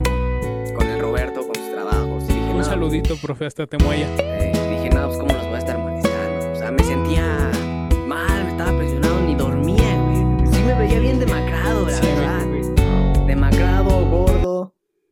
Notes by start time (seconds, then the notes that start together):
Already playing: B1
0.05 F#3 B3 D#4 B4, finger snap, shaker
0.42 A1 C#4 F#4 A4, shaker
0.66 shaker
0.80 A3 C#4 F#4 A4, kick, shaker
1.17 C#4 F#4 A4, kick, shaker
1.41 shaker
1.54 A3 C#4 F#4 A4, finger snap, shaker
1.92 C#2 C#4 F#4 A4, kick, shaker
2.28 A1 A3 C#4 F#4 A4, kick, shaker
2.67 shaker
2.90 shaker
3.04 kick, crash
3.79 E2 E3 G#3 B3 E4 B4, kick, crash
4.17 D#5, shaker
4.40 E2, shaker
4.53 E3 G#3 B3 E4 B4, snare, shaker
4.91 E2 B3 E4 B4, kick, shaker
5.14 shaker
5.28 G#3 B3 E4 B4 E5, kick, shaker
5.66 B3 E4 B4, shaker
6.03 E3 G#3 B3 E4 B4 C#5, snare, shaker
6.41 shaker
6.78 E2 E3 G#3 B3 E4 B4, kick, shaker
7.16 kick, shaker
7.32 A4
7.39 E2, shaker
7.53 E3 G#3 B3 E4 B4, snare, shaker
7.90 E2 B3 E4 B4, kick, shaker
8.28 G#3 B3 E4 B4, kick, shaker
8.65 C#2 B3 E4 B4, shaker
8.88 shaker
9.03 E3 G#3 B3 E4 B4, snare, shaker
9.40 F#1, shaker
9.64 shaker
9.78 B1 B2 D#3 F#3 B3 D#4 B4, kick, shaker
10.15 shaker
10.39 B1
10.52 B2 D#3 F#3 B3 D#4 B4, snare, shaker
10.89 B1 F#3 B3 D#4 B4, kick, shaker
11.13 snare
11.27 F#3 B3 D#4 B4, kick, shaker
11.64 F#3 B3 D#4 B4, shaker
11.88 shaker
12.01 B2 D#3 F#3 B3 D#4 B4, snare, shaker
12.40 shaker
12.63 shaker
12.76 F#1 F#3 C#4 F#4 A4, kick, shaker
13.14 kick, shaker
13.37 F#1
13.51 F#3 C#4 F#4 A4, snare, shaker
13.89 F#1 C#4 F#4 A4, kick, shaker
14.27 E1 G#3 B3 E4 G#4, kick, shaker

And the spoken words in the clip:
con, con el Roberto, con sus trabajos. Dije, Un no, saludito, profe, hasta Temuaya. eh, dije, no, pues cómo los voy a estar molestando. O sea, me sentía mal, me estaba presionado, ni dormía, güey. Sí me veía Sí, bien güey. demacrado, la Sí, güey. verdad. Demacrado, gordo.